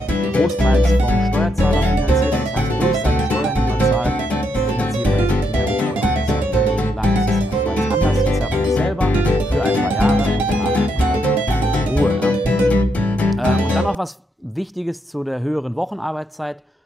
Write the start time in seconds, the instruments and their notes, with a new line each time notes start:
0.08 upright bass E2, steel-string acoustic guitar E3 G3 D4 E4 B4 E5
0.23 steel-string acoustic guitar G4
0.34 steel-string acoustic guitar E3 G3 D4 E4 B4
0.49 steel-string acoustic guitar D5
0.58 upright bass B1, steel-string acoustic guitar E3 G3 D4 E4 B4 E5
0.72 steel-string acoustic guitar D4 E4 B4 D5
0.83 steel-string acoustic guitar E3 G3 D4 E4 B4 E5
1.00 steel-string acoustic guitar F#5
1.07 upright bass A1, steel-string acoustic guitar E3 G3 C#4 E4 A4
1.33 steel-string acoustic guitar E3 G3 C#4 E4 A4
1.58 upright bass E1, steel-string acoustic guitar E3 G3 C#4 E4 A4 C#5
1.71 steel-string acoustic guitar C#4 E4 A4 E5
1.81 steel-string acoustic guitar E3 G3 C#4 E4 A4 F#5
1.97 steel-string acoustic guitar D5
2.07 upright bass D2, steel-string acoustic guitar D3 A3 C4 F#4 A4 C5
2.22 steel-string acoustic guitar C#5
2.32 steel-string acoustic guitar D3 A3 C4 F#4 A4 D5
2.46 steel-string acoustic guitar E5
2.56 upright bass A1, steel-string acoustic guitar D3 A3 C4 F#4 A4 F#5
2.70 steel-string acoustic guitar C4 F#4 A4
2.80 steel-string acoustic guitar D3 A3 C4 F#4 A4 C5
2.94 steel-string acoustic guitar E5
3.04 upright bass D2, steel-string acoustic guitar D3 A3 C4 F#4 A4 F#5
3.19 steel-string acoustic guitar G5
3.30 steel-string acoustic guitar D3 A3 C4 F#4 A4 A5
3.44 steel-string acoustic guitar G5
3.55 upright bass A1, steel-string acoustic guitar D3 A3 C4 F#4 A4 F#5
3.67 steel-string acoustic guitar C4 F#4 A4
3.79 steel-string acoustic guitar D3 A3 C4 F#4 A4 C5
3.92 steel-string acoustic guitar E5
4.04 upright bass D2, steel-string acoustic guitar D3 A3 C4 F#4 A4 F#5
4.19 steel-string acoustic guitar E5
4.30 steel-string acoustic guitar D3 A3 C4 F#4 A4 D5
4.43 steel-string acoustic guitar C#5
4.54 upright bass A1, steel-string acoustic guitar D3 A3 C4 F#4 A4 C5
4.68 steel-string acoustic guitar C4 F#4 A4
4.79 steel-string acoustic guitar D3 A3 C4 F#4 A4
4.94 steel-string acoustic guitar C#5
5.04 upright bass G1, steel-string acoustic guitar D3 F3 B3 D4 G4 D5
5.18 steel-string acoustic guitar F4
5.29 steel-string acoustic guitar D3 F3 B3 D4 G4 A4
5.42 steel-string acoustic guitar D5
5.53 upright bass D2, steel-string acoustic guitar D3 F3 B3 D4 G4 E5
5.66 steel-string acoustic guitar B3 D4 G4 F5
5.79 steel-string acoustic guitar D3 F3 B3 D4 G4 E5
5.88 steel-string acoustic guitar D5
5.96 steel-string acoustic guitar F5
6.02 upright bass D2, steel-string acoustic guitar D3 A3 C4 F#4 A4 F#5
6.16 steel-string acoustic guitar E5
6.28 steel-string acoustic guitar D3 A3 C4 F#4 A4 D5
6.42 steel-string acoustic guitar C#5
6.52 upright bass A1, steel-string acoustic guitar D3 A3 C4 F#4 A4 C5
6.66 steel-string acoustic guitar C4 F#4 A4
6.77 steel-string acoustic guitar D3 A3 C4 F#4 A4
7.02 upright bass A1, steel-string acoustic guitar E3 G3 C4 E4 A4 G5
7.16 steel-string acoustic guitar F#5
7.27 steel-string acoustic guitar E3 G3 C4 E4 A4 E5
7.40 steel-string acoustic guitar D5
7.51 upright bass D2, steel-string acoustic guitar D3 A3 C4 F#4 A4 C5
7.65 steel-string acoustic guitar C4 E4 F#4 A4
7.76 steel-string acoustic guitar D3 A3 C4 F#4 A4
7.90 steel-string acoustic guitar C5
8.01 upright bass G1, steel-string acoustic guitar D3 F3 B3 D4 G4 B4
8.16 steel-string acoustic guitar C5
8.26 steel-string acoustic guitar D3 F3 B3 D4 G4 D5
8.41 steel-string acoustic guitar E5
8.50 upright bass D2, steel-string acoustic guitar D3 F3 B3 D4 G4 F5
8.64 steel-string acoustic guitar B3 D4 G4 D5
8.76 steel-string acoustic guitar D3 F3 B3 D4 G4
9.00 upright bass G1, steel-string acoustic guitar D3 F3 B3 D4 G4
9.14 steel-string acoustic guitar F4
9.25 steel-string acoustic guitar D3 F3 B3 D4 G4 A4
9.40 steel-string acoustic guitar D5
9.49 upright bass D2, steel-string acoustic guitar D3 F3 B3 D4 G4 E5
9.63 steel-string acoustic guitar B3 D4 G4 F5
9.74 steel-string acoustic guitar D3 F3 B3 D4 G4 F#5
9.90 steel-string acoustic guitar G5
9.99 upright bass G#1, steel-string acoustic guitar D3 G#3 B3 F4 G#4 F5
10.09 steel-string acoustic guitar G5
10.19 steel-string acoustic guitar F5
10.24 steel-string acoustic guitar D3 G#3 B3 F4 G#4 E5
10.40 steel-string acoustic guitar G5
10.48 upright bass D2, steel-string acoustic guitar D3 G#3 B3 F4 G#4 G#5
10.62 steel-string acoustic guitar B3 F4 G#4 G5
10.74 steel-string acoustic guitar D3 G#3 B3 F4 G#4 F5
10.88 steel-string acoustic guitar E5
10.98 upright bass D2, steel-string acoustic guitar D3 A3 C4 F#4 A4 F#5
11.14 steel-string acoustic guitar A4
11.23 steel-string acoustic guitar D3 A3 C4 F#4 A4 C5
11.37 steel-string acoustic guitar E5
11.47 upright bass A1, steel-string acoustic guitar D3 A3 C4 F#4 A4 F#5
11.61 steel-string acoustic guitar C4 F#4 A4 G5
11.73 steel-string acoustic guitar D3 A3 C4 F#4 A4 E5
11.86 steel-string acoustic guitar D#5
11.95 upright bass E2, steel-string acoustic guitar E3 G3 D4 E4 B4 D5
12.10 steel-string acoustic guitar F#4
12.22 steel-string acoustic guitar E3 G3 D4 E4 B4
12.34 steel-string acoustic guitar D5
12.44 upright bass B1, steel-string acoustic guitar E3 G3 D4 E4 B4 E5
12.59 steel-string acoustic guitar D4 E4 B4
12.70 steel-string acoustic guitar E3 G3 D4 E4 B4
12.95 upright bass A1, steel-string acoustic guitar E3 G3 C#4 E4 A4
13.18 steel-string acoustic guitar E3 G3 C#4 E4 A4
13.44 upright bass E2, steel-string acoustic guitar E3 G3 C#4 E4 A4 G5
13.58 steel-string acoustic guitar C#4 E4 A4 E5
13.69 steel-string acoustic guitar E3 G3 C#4 E4 A4 C#5
13.83 steel-string acoustic guitar B4